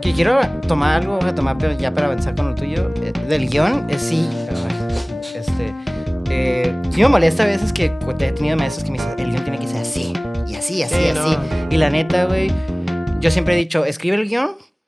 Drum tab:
HH |xxxxxxxxxxxxxx|xxxxxxxxxxxxxx|xxxxxxxxxxxxxx|xxxxxxxxxxxxxx|
SD |-ooo--o--oo-o-|--o---o---o---|--o---o-o-o---|--o---o---o---|
BD |o--oo--oo--oo-|o----------o--|o--oo--oo--oo-|o----------o--|

HH |xxxxxxxxxxxxxx|
SD |--oo--o-o-o---|
BD |o--oo--oo--oo-|